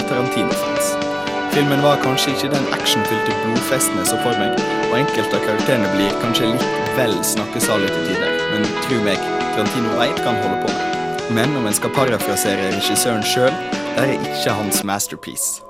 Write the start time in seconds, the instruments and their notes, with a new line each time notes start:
Already playing: analog synth pad D3
0.00 fingered electric bass G1, fm electric piano G2 G3 A3 D4 D5, analog synth pad G3 A3, horn section G3 D4 B4, alto saxophone G4, muted clean electric guitar stroke, kick, closed hi-hat
0.12 clean electric guitar D4 G4 A4 D5
0.25 fingered electric bass G1, clean electric guitar D4 G4 A4 D5, closed hi-hat
0.51 fingered electric bass G1, alto saxophone D5, muted clean electric guitar stroke, snare, closed hi-hat, tambourine
0.63 clean electric guitar D4 G4 A4 D5
0.76 fingered electric bass G1, clean electric guitar D4 G4 A4 D5, alto saxophone D5, kick, closed hi-hat
0.89 muted clean electric guitar stroke
1.01 fingered electric bass G1, muted clean electric guitar stroke, kick, closed hi-hat
1.14 muted clean electric guitar stroke
1.27 fingered electric bass F#1, clean electric guitar D4 G4 A4 D5, kick, closed hi-hat
1.40 clean electric guitar D4 G4 A4 D5
1.52 fingered electric bass G1, clean electric guitar D4 G4 A4 D5, alto saxophone F#4, snare, closed hi-hat, tambourine
1.65 muted clean electric guitar stroke
1.78 fingered electric bass G1, muted clean electric guitar stroke, open hi-hat
1.90 clean electric guitar D4 G4 A4 D5
2.02 fingered electric bass G1, fm electric piano G2 A3 D4 G4 C#5, alto saxophone G4, muted clean electric guitar stroke, kick, closed hi-hat
2.15 clean electric guitar D4 G4 A4 D5
2.28 fingered electric bass G1, clean electric guitar D4 G4 A4 D5, closed hi-hat
2.41 muted clean electric guitar stroke
2.54 fingered electric bass G1, muted clean electric guitar stroke, snare, closed hi-hat, tambourine
2.67 clean electric guitar D4 G4 A4 D5
2.79 fingered electric bass G1, clean electric guitar D4 G4 A4 D5, alto saxophone A4, kick, closed hi-hat
2.92 muted clean electric guitar stroke
3.05 fingered electric bass G1, muted clean electric guitar stroke, kick, closed hi-hat
3.17 muted clean electric guitar stroke
3.30 fingered electric bass F#1, clean electric guitar D4 G4 A4 D5, kick, closed hi-hat
3.43 clean electric guitar D4 G4 A4 D5
3.56 fingered electric bass G1, alto saxophone E4, snare, closed hi-hat, tambourine
3.68 clean electric guitar D4 G4 A4 D5
3.81 fingered electric bass G1, clean electric guitar D4 G4 A4 D5, open hi-hat
4.06 fingered electric bass D2, fm electric piano D3 A3 E4 F#4 D5, horn section F#3 E4 A4, analog synth pad F#3 E4, alto saxophone F#4, muted clean electric guitar stroke, kick, closed hi-hat
4.19 clean electric guitar A3 E4 F#4 D5
4.32 fingered electric bass D2, clean electric guitar A3 E4 F#4 D5, closed hi-hat
4.45 muted clean electric guitar stroke
4.57 fingered electric bass D2, alto saxophone A4, muted clean electric guitar stroke, snare, closed hi-hat, tambourine
4.70 clean electric guitar A3 E4 F#4 D5
4.83 fingered electric bass D2, clean electric guitar A3 E4 F#4 D5, alto saxophone A4, kick, closed hi-hat
5.08 fingered electric bass D2, muted clean electric guitar stroke, kick, closed hi-hat
5.21 muted clean electric guitar stroke
5.34 fingered electric bass C#2, clean electric guitar A3 E4 F#4 D5, kick, closed hi-hat
5.46 clean electric guitar A3 E4 F#4 D5
5.59 fingered electric bass D2, clean electric guitar A3 E4 F#4 D5, alto saxophone D4, snare, closed hi-hat, tambourine
5.72 muted clean electric guitar stroke
5.85 fingered electric bass D2, muted clean electric guitar stroke, open hi-hat
5.97 clean electric guitar A3 E4 F#4 D5
6.09 fingered electric bass D2, fm electric piano D3 A3 E4 F#4 D5, alto saxophone E4, muted clean electric guitar stroke, kick, closed hi-hat
6.23 clean electric guitar A3 E4 F#4 D5
6.35 fingered electric bass D2, clean electric guitar A3 E4 F#4 D5, closed hi-hat
6.48 muted clean electric guitar stroke
6.61 fingered electric bass D2, alto saxophone A4, muted clean electric guitar stroke, snare, closed hi-hat, tambourine
6.74 clean electric guitar A3 E4 F#4 D5
6.86 fingered electric bass D2, clean electric guitar A3 E4 F#4 D5, alto saxophone A4, kick, closed hi-hat
6.99 muted clean electric guitar stroke
7.11 fingered electric bass D2, muted clean electric guitar stroke, closed hi-hat
7.24 muted clean electric guitar stroke
7.37 fingered electric bass C#2, clean electric guitar A3 E4 F#4 D5, kick, closed hi-hat
7.50 clean electric guitar A3 E4 F#4 D5
7.62 fingered electric bass D2, alto saxophone B4, snare, closed hi-hat, tambourine
7.75 clean electric guitar A3 E4 F#4 D5
7.87 fingered electric bass E2, analog synth pad B2 G#3, fm electric piano E3 B3 E4 F#4 E5, horn section E3 B3 G#4, clean electric guitar B3 E4 G#4 B4, kick, open hi-hat
7.95 fm electric piano G#4
8.00 muted clean electric guitar stroke
8.13 alto saxophone B4, muted clean electric guitar stroke, closed hi-hat
8.26 clean electric guitar B3 E4 G#4 B4
8.38 fingered electric bass E2, clean electric guitar B3 E4 G#4 B4, closed hi-hat
8.51 muted clean electric guitar stroke
8.64 fingered electric bass E2, alto saxophone G#4, muted clean electric guitar stroke, snare, closed hi-hat, tambourine
8.77 clean electric guitar B3 E4 G#4 B4
8.89 fingered electric bass E2, clean electric guitar B3 E4 G#4 B4, alto saxophone G#4, kick, closed hi-hat
9.02 muted clean electric guitar stroke
9.15 fingered electric bass E2, alto saxophone F#4, muted clean electric guitar stroke, kick, closed hi-hat
9.28 muted clean electric guitar stroke
9.40 fingered electric bass E2, clean electric guitar B3 E4 G#4 B4, kick, closed hi-hat
9.53 clean electric guitar B3 E4 G#4 B4
9.65 fingered electric bass E2, clean electric guitar B3 E4 G#4 B4, alto saxophone E4, snare, closed hi-hat, tambourine
9.78 muted clean electric guitar stroke
9.90 fingered electric bass E2, fm electric piano E3 B3 E4 F#4 D5, muted clean electric guitar stroke, open hi-hat
9.98 fm electric piano G#4
10.04 clean electric guitar B3 E4 G#4 B4
10.17 fingered electric bass E2, alto saxophone F#4, kick, closed hi-hat
10.29 clean electric guitar B3 E4 G#4 B4
10.42 fingered electric bass E2, clean electric guitar B3 E4 G#4 B4, closed hi-hat
10.68 fingered electric bass E2, alto saxophone F#4, muted clean electric guitar stroke, snare, closed hi-hat, tambourine
10.80 clean electric guitar B3 E4 G#4 B4
10.93 fingered electric bass E2, clean electric guitar B3 E4 G#4 B4, kick, closed hi-hat
11.06 muted clean electric guitar stroke
11.18 fingered electric bass E2, alto saxophone G#4, muted clean electric guitar stroke, kick, closed hi-hat
11.31 muted clean electric guitar stroke
11.44 fingered electric bass D2, clean electric guitar B3 E4 G#4 B4, kick, closed hi-hat
11.57 clean electric guitar B3 E4 G#4 B4
11.70 fingered electric bass E2, snare
11.82 clean electric guitar B3 E4 G#4 B4
11.95 fingered electric bass E2, clean electric guitar B3 E4 G#4 B4, alto saxophone G#4, mid tom
12.08 floor tom
12.19 fingered electric bass B1, fm electric piano B2 B3 D4 F#4 C#5, clean electric guitar B3 D4 F#4 C#5, alto saxophone F#4, kick, crash
12.33 muted clean electric guitar stroke
12.46 fingered electric bass B1, clean electric guitar B3 D4 F#4 C#5, kick, closed hi-hat
12.58 clean electric guitar B3 D4 F#4 C#5
12.71 alto saxophone F#4, snare, closed hi-hat
12.84 clean electric guitar B3 D4 F#4 C#5
12.96 fingered electric bass B1, clean electric guitar B3 D4 F#4 C#5, kick, closed hi-hat
13.09 muted clean electric guitar stroke
13.22 fingered electric bass B1, alto saxophone F#4, muted clean electric guitar stroke, kick, closed hi-hat
13.35 muted clean electric guitar stroke
13.47 fingered electric bass B1, clean electric guitar B3 D4 F#4 C#5, kick, closed hi-hat
13.60 clean electric guitar B3 D4 F#4 C#5
13.72 fingered electric bass B1, alto saxophone D4, snare, closed hi-hat
13.85 clean electric guitar B3 D4 F#4 C#5
13.97 fingered electric bass D2, fm electric piano D3 A3 D4 F#4 D5, clean electric guitar D4 F#4 A4 D5, alto saxophone A4, kick, closed hi-hat
14.11 muted clean electric guitar stroke
14.23 clean electric guitar D4 F#4 A4 D5, alto saxophone F#4, closed hi-hat
14.38 muted clean electric guitar stroke
14.49 fingered electric bass D2, clean electric guitar D4 F#4 A4 D5, kick, closed hi-hat
14.62 clean electric guitar D4 F#4 A4 D5
14.68 alto saxophone G4
14.74 alto saxophone F#4, muted clean electric guitar stroke, snare, closed hi-hat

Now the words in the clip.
Tarantino-fans. Filmen var kanskje ikke den actionfylte blodfesten jeg så for meg, og enkelte av karakterene blir kanskje litt vel snakkesalig til tider, men tru meg, Tarantino veit hva han holder på med. Men om en skal parafrasere regissøren sjøl, der er ikke hans masterpiece.